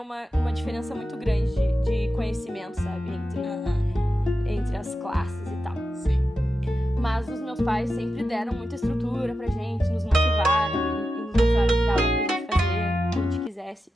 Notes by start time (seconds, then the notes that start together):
0.33 D#2 D#3
0.65 A#3
0.95 F#4
1.26 A#1 A#4
1.56 A#1 C#5
1.86 A#4
2.17 A#3
2.48 F#4
2.77 F2 F3
3.08 B3
3.36 C#4
3.66 G#1 F4
3.95 G#1 G#4
4.26 F4
4.57 B3
4.85 C#4
5.14 F2 F3
5.46 C4
5.76 D#4
6.05 C2 A4
6.36 C2 C5
6.67 A4
6.97 C4
7.27 D#4
7.59 A#1 A#3
7.90 F4
8.19 A#3
8.51 F2 F4
8.82 A#1 A#3
9.14 F4
9.47 G#2 G#4
9.80 F2 D5
10.11 D#2 D#3 D#5
10.45 C#5
10.73 C#4 D#4 F#4
11.34 A#1 A#3
11.38 A#4
11.69 A#4
11.95 C#4 D#4 F#4 G#4
12.29 F#4
12.52 F2 F3 F#4
12.59 F4
13.15 B3 C#4 F4